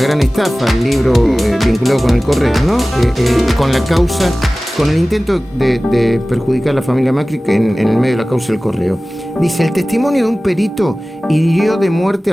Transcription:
Already playing: G4 E5 C6
0.00 G3 C4 E4 G4
0.11 closed hi-hat
0.22 kick, closed hi-hat, ride
0.34 G3 C4 E4 G4, closed hi-hat
0.45 G3 C4 E4 G4, open hi-hat, ride
0.58 snare
0.68 kick, snare, clap, closed hi-hat, ride
0.81 closed hi-hat
0.92 C2, open hi-hat, ride
1.15 C2 D6, kick, closed hi-hat, ride
1.39 open hi-hat, ride
1.52 E4
1.61 E4, kick, snare, clap, closed hi-hat, ride
1.75 closed hi-hat
1.86 G3 C4 E4 G4, open hi-hat, ride
1.98 C2, open hi-hat
2.09 G3 C4 E4 G4, kick, closed hi-hat, ride
2.22 D2, closed hi-hat
2.32 open hi-hat, ride
2.45 D4
2.55 C2, kick, snare, clap, closed hi-hat, open hi-hat
2.69 closed hi-hat
2.79 snare, open hi-hat
2.92 C2 C4
3.02 C4, kick, closed hi-hat, ride
3.15 C2, snare, open hi-hat
3.26 A#3, open hi-hat
3.39 closed hi-hat, ride
3.49 D2, kick, snare, clap, closed hi-hat, ride
3.63 snare, closed hi-hat
3.73 G3 C4 E4 G4, open hi-hat, ride
3.86 E2, open hi-hat
3.97 kick, closed hi-hat, ride
4.09 G3 C4 E4 G4, open hi-hat
4.20 A#1 G3 C4 E4 G4, snare, open hi-hat
4.33 closed hi-hat
4.43 kick, snare, clap, closed hi-hat, ride
4.56 snare, closed hi-hat, ride
4.60 snare, ride
4.67 snare, open hi-hat, ride
4.73 snare, ride
4.80 C2, snare, closed hi-hat, ride
4.84 snare, ride
4.90 D4 A#4 G5, sub drop
5.61 G3 A#3 D4 G4
5.84 G3 A#3 D4 G4
7.48 G3 A#3 D4 G4
7.84 G3 A#3 D4 G4
7.95 G3 A#3 D4 G4
9.36 G3 A#3 D4 G4
9.59 G3 A#3 D4 G4
11.23 G3 A#3 D4 G4
11.59 G3 A#3 D4 G4
11.70 G3 A#3 D4 G4

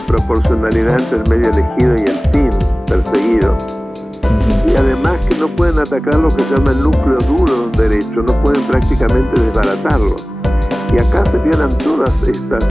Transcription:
Already playing: G3 C4 E4 A4 A5 B5
0.08 G1, kick
0.17 C2 G5, kick, closed hi-hat
0.35 C#2, closed hi-hat
0.45 D2 F3 D4 E4 C5, kick, closed hi-hat
0.71 D3, kick, snare, closed hi-hat
0.89 D3 F3 D4 E4 C5, closed hi-hat
0.99 snare, closed hi-hat
1.16 D2
1.26 D2, kick, closed hi-hat
1.43 F3 D4 E4 A4, closed hi-hat
1.52 D2 A5, closed hi-hat
1.71 G5
1.80 D3 F5, kick, closed hi-hat
1.97 E5, closed hi-hat
2.07 D5, snare, closed hi-hat
2.24 D2 C5, kick
2.33 G1 G3 C4 F4 A4, kick, closed hi-hat
2.52 F#1, closed hi-hat
2.60 G1, kick, closed hi-hat
2.87 A1, kick, snare, closed hi-hat
3.05 G3 C4 F4 A4, closed hi-hat
3.15 snare, closed hi-hat
3.33 A1
3.41 A1 G3 C4 E4 A4, kick, closed hi-hat
3.59 closed hi-hat
3.68 closed hi-hat
3.95 closed hi-hat
4.13 closed hi-hat
4.23 C2 G3 C4 E4 B4 B5, snare, closed hi-hat
4.40 B1, snare
4.50 F1 E5, snare, closed hi-hat
4.67 F#1, snare, closed hi-hat
4.76 G1 D3 G3 B3 D4 F4 B4, kick, closed hi-hat, crash
5.04 kick, snare, closed hi-hat
5.21 F1, closed hi-hat
5.31 snare, closed hi-hat
5.58 G1, kick, open hi-hat
5.76 closed hi-hat
5.85 closed hi-hat
6.12 A1 G3 D4 F4 B4, kick, closed hi-hat
6.30 closed hi-hat
6.39 G3 D4 F4 B4, snare, closed hi-hat
6.57 G1, kick
6.66 C2, kick, open hi-hat
6.84 C#2, closed hi-hat
6.92 D2 A3 C4 D4 E4 C5, kick, closed hi-hat
6.99 F4
7.20 kick, snare, closed hi-hat
7.38 C2, closed hi-hat
7.47 snare, closed hi-hat
7.74 G1, kick, open hi-hat
7.92 closed hi-hat
8.01 closed hi-hat
8.19 A1
8.28 A1 A3 D4 F4 C5, closed hi-hat
8.45 closed hi-hat
8.55 B5, snare, closed hi-hat
8.73 F1 A5, kick
8.82 F1, kick, open hi-hat
9.00 F#1 F5, closed hi-hat
9.08 G1 G3 D4 F4 B4, kick, closed hi-hat
9.36 kick, snare, closed hi-hat
9.54 F1, closed hi-hat
9.63 snare, closed hi-hat
9.90 G1, kick, open hi-hat
10.08 closed hi-hat
10.18 closed hi-hat
10.44 A1 G3 D4 F4 B4, kick, closed hi-hat
10.62 closed hi-hat
10.71 G3 D4 F4 B4, snare, closed hi-hat
10.89 G1, kick
10.98 A#1, kick, open hi-hat
11.16 B1, closed hi-hat
11.25 C2 C3 G3 C4 E4 B4, kick, closed hi-hat
11.52 kick, snare, closed hi-hat
11.70 B1, closed hi-hat
11.80 snare, closed hi-hat
12.06 G1, kick, open hi-hat
12.25 closed hi-hat
12.34 closed hi-hat
12.52 G1
12.60 G1 G3 C4 E4 B4, closed hi-hat

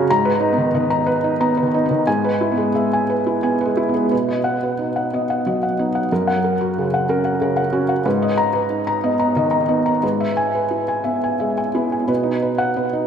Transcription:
Already playing: F#2 C#3 C#4 F#4 C#5 F#5 A#5
0.10 G#2 A#5
0.25 B4
0.40 D#4
0.53 B3
0.58 D#3
0.74 D#3 D#5
0.90 A#5
1.06 B4
1.24 D#4
1.40 B3 A#5
1.57 B4
1.63 D#3
1.74 D#4
1.86 B3
1.91 D#3
2.07 G#2 G#5
2.24 B4
2.41 E4
2.52 B3
2.58 G#3
2.74 G#3 E5
2.93 G#5
3.10 B4
3.27 E4
3.43 B3 G#5
3.61 B4
3.65 G#3
3.77 E4
3.89 B3
3.94 G#3
4.11 B2 B4
4.29 D#5
4.44 F#5
4.63 B4
4.79 D#4
4.96 F#5
5.13 B3 D#5
5.30 F#5
5.46 F#3 D#5
5.63 F#5
5.79 B3 D#4
5.95 F#5
6.12 F#2 A#4
6.27 F#5
6.44 A#4
6.61 F#4
6.78 C#3
6.94 F#5
7.09 C#4 A#4
7.25 F#5
7.42 C#3 A#4
7.57 F#5
7.72 C#4 F#4
7.89 F#5
8.05 G#2 B4
8.22 D#5
8.37 A#5
8.53 B4
8.70 D#4
8.87 A#5
9.04 B3 D#5
9.19 A#5
9.36 D#3 D#5
9.51 A#5
9.69 B3 D#4
9.86 A#5
10.03 G#2 B4
10.20 E5
10.37 G#5
10.55 B4
10.71 E4
10.88 G#5
11.04 B3 E5
11.24 G#5
11.40 G#3 E5
11.58 G#5
11.75 B3 E4
11.92 G#5
12.08 B2 B4
12.23 D#4
12.42 B4
12.58 F#5
12.76 B3 B4
12.93 D#4

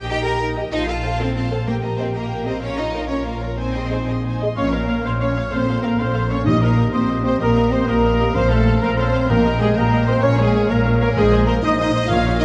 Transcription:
Already playing: A#1 D#5
0.09 D#4 G4 A#4 D#5 G5 A#5
0.24 G4 A#4 D#5 G5 A#5
0.41 D#4 A#4 G5 A#5
0.56 G4 D#5 G5
0.72 A#1 D#4 F4 C5 D#5 F5 A5
0.87 F4 A4 F5 A5
0.91 F5
1.03 F4 A4 C5 F5 A5
1.19 C4 A4 C5 F5 A5
1.35 C4 F4 C5 F5 A5
1.50 A4 C5 F5 A5
1.66 A#3 G4 A#4 G5
1.82 G4 A#4 D#5 A#5
1.97 C4 G4 A#4 C5 D#5 G5
2.01 G4
2.14 A#3 G4 A#4 D#5 A#5
2.29 G4 A#4 G5
2.45 C4 G4 A#4 C5 D#5 A#5
2.61 C#4 F4 A#4 C#5 F5
2.76 D#4 F4 A#4 C#5 D#5 A#5
2.92 F4 A#4 C#5 F5
3.08 C#4 F4 A#4 C#5 A#5
3.25 A#3 F4 A#4 F5
3.40 F4 A#4 C#5 A#5
3.57 C4 D#4 C5 G#5
3.75 G#4 D#5 C6
3.91 D#4 G#4 C5 D#5 G#5
4.09 G#4 D#5 C6
4.26 D#4 C5 G#5
4.42 G#4 D#5 C6
4.55 A#1 A#2 C#4 C#5 F5 C#6
4.71 A#3 A#4 C#5 F5 A#5
4.76 A#4
4.88 C#5 F5
5.04 A#1 A#2 C5 C#5 F5 C6
5.08 C4
5.20 C#4 C#5 F5 C#6
5.37 C#5 F5
5.51 A#1 A#2 C4 A4 C5 F5 C6
5.68 A4 F5
5.82 A#3 A4 A#4 F5 A#5
5.98 A#1 A#2 C4 A4 C5 F5 C6
6.14 A4 F5
6.29 C#4 A4 C#5 F5 C#6
6.33 C#5
6.46 A#1 A#2 D#4 G4 D#5 D#6
6.61 A#3 G4 A#4 D#5 A#5
6.77 G4 D#5
6.91 A#1 A#2 G4 C5 D#5 C6
6.95 C4
7.08 G4 D#5
7.23 C4 G4 C5 D#5 C6
7.39 A#1 A#2 A#3 G4 A#4 D#5 A#5
7.54 G4 D#5
7.71 C4 G4 C5 D#5 C6
7.86 A#1 A#2 A#3 G4 A#4 D#5 A#5
8.03 G4 D#5
8.19 G4 D#5
8.34 A#1 A#2 C4 C5 F5 C6
8.49 A3 A4 C5 F5 A5
8.53 A4
8.67 C5 F5
8.80 A#1 A#2 A#3 A#4 C5 F5 A#5
8.96 C4 A4 C5 C#5 F5 C6
9.13 C5 F5
9.28 A#1 A#2 A#3 G4 A#4 D#5 G5 A#5
9.44 G4 D#5
9.60 G#3 G4 G#4 D#5 G#5
9.75 A#1 A#2 A#3 G4 A#4 D#5 G5 A#5
9.91 G4 D#5
10.06 G4 C5 D#5 C6
10.10 C4
10.21 A#1 A#2 C#4 A#4 C#5 F5 C#6
10.37 G#3 G#4 A#4 C#5 G#5
10.53 A#4 C#5
10.69 A#1 A#2 A#3 A#4 C#5 F5 A#5
10.84 A#4 C#5
11.00 A#3 A#4 C#5 A#5
11.14 A#1 A#2 G#4 C5 D#5 G#5
11.18 G#3 D#5
11.32 C5 D#5
11.46 A#3 A#4 C5 D#5 A#5
11.61 A#1 A#2 D#4 C5 D#5 D#6
11.75 D#4 D#5
11.79 C5 D#5 D#6
11.95 C5 D#5
12.07 A#1 A#2 F4 A#4 C#5 F5 F6
12.11 C#5
12.25 A#4 C#5
12.39 D#4 A#4 C#5 D#5

